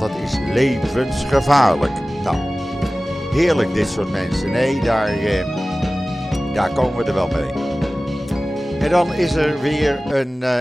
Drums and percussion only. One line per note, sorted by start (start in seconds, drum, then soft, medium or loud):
0.00 high conga medium
0.07 open hi-hat medium
0.07 muted conga soft
0.07 low conga medium
0.21 closed hi-hat soft
0.33 kick loud
0.33 closed hi-hat medium
0.33 muted conga soft
0.33 low conga medium
0.58 open hi-hat medium
0.58 high conga soft
0.72 closed hi-hat soft
0.72 high conga medium
0.82 kick loud
0.82 snare loud
0.82 closed hi-hat medium
0.82 muted conga soft
0.97 high conga medium
1.08 open hi-hat medium
1.08 muted conga soft
1.08 low conga medium
1.22 closed hi-hat soft
1.22 high conga medium
1.33 kick loud
1.33 closed hi-hat medium
1.48 snare soft
1.57 open hi-hat medium
1.57 muted conga soft
1.71 closed hi-hat soft
1.82 kick loud
1.82 snare loud
1.82 closed hi-hat medium
1.82 muted conga soft
1.82 high conga medium
1.99 high conga medium
2.08 open hi-hat medium
2.08 low conga medium
2.21 closed hi-hat soft
2.33 kick loud
2.33 closed hi-hat medium
2.33 low conga medium
2.58 open hi-hat medium
2.58 high conga soft
2.72 closed hi-hat medium
2.72 high conga medium
2.82 kick loud
2.82 snare medium
2.82 closed hi-hat medium
2.97 high conga medium
3.06 open hi-hat medium
3.06 low conga medium
3.21 closed hi-hat soft
3.21 high conga medium
3.32 kick loud
3.32 closed hi-hat medium
3.32 muted conga soft
3.47 snare soft
3.57 open hi-hat medium
3.57 muted conga soft
3.71 closed hi-hat soft
3.81 kick loud
3.81 snare loud
3.81 closed hi-hat medium
3.81 muted conga soft
3.81 high conga medium
3.98 high conga medium
4.06 open hi-hat medium
4.06 muted conga soft
4.06 low conga medium
4.20 closed hi-hat soft
4.31 kick loud
4.31 closed hi-hat medium
4.31 low conga medium
4.57 open hi-hat medium
4.57 muted conga soft
4.57 high conga medium
4.71 closed hi-hat soft
4.71 high conga medium
4.82 kick loud
4.82 snare loud
4.82 closed hi-hat medium
4.96 high conga medium
5.06 open hi-hat medium
5.06 muted conga soft
5.06 low conga medium
5.21 closed hi-hat soft
5.21 high conga medium
5.32 kick loud
5.32 closed hi-hat medium
5.57 open hi-hat medium
5.71 closed hi-hat soft
5.82 kick loud
5.82 snare loud
5.82 closed hi-hat medium
5.82 muted conga soft
5.82 high conga medium
5.98 high conga medium
6.07 open hi-hat medium
6.07 low conga medium
6.21 closed hi-hat soft
6.32 kick loud
6.32 closed hi-hat medium
6.32 low conga medium
6.57 open hi-hat medium
6.57 muted conga soft
6.57 high conga soft
6.71 closed hi-hat soft
6.71 high conga medium
6.81 kick loud
6.81 snare loud
6.81 closed hi-hat medium
6.81 muted conga soft
6.96 high conga medium
7.06 open hi-hat medium
7.06 low conga medium
7.20 closed hi-hat soft
7.20 high conga medium
7.31 kick loud
7.31 closed hi-hat medium
7.31 muted conga soft
7.57 open hi-hat medium
7.57 muted conga soft
7.71 closed hi-hat soft
7.82 kick loud
7.82 snare loud
7.82 closed hi-hat medium
7.82 high conga medium
7.98 high conga medium
8.07 open hi-hat medium
8.07 low conga medium
8.19 closed hi-hat soft
8.31 kick loud
8.31 closed hi-hat medium
8.31 muted conga soft
8.31 low conga medium
8.56 open hi-hat medium
8.56 muted conga soft
8.56 high conga soft
8.70 closed hi-hat soft
8.70 high conga medium
8.81 kick loud
8.81 snare loud
8.81 closed hi-hat medium
8.81 muted conga soft
8.96 high conga medium
9.05 open hi-hat medium
9.05 low conga medium
9.20 closed hi-hat soft
9.20 high conga medium
9.31 kick loud
9.31 closed hi-hat medium
9.31 muted conga soft
9.46 snare soft
9.56 open hi-hat medium
9.56 muted conga soft
9.70 closed hi-hat soft
9.81 kick loud
9.81 snare loud
9.81 closed hi-hat medium
9.81 muted conga soft
9.81 high conga medium
9.98 high conga medium
10.07 open hi-hat medium
10.07 low conga medium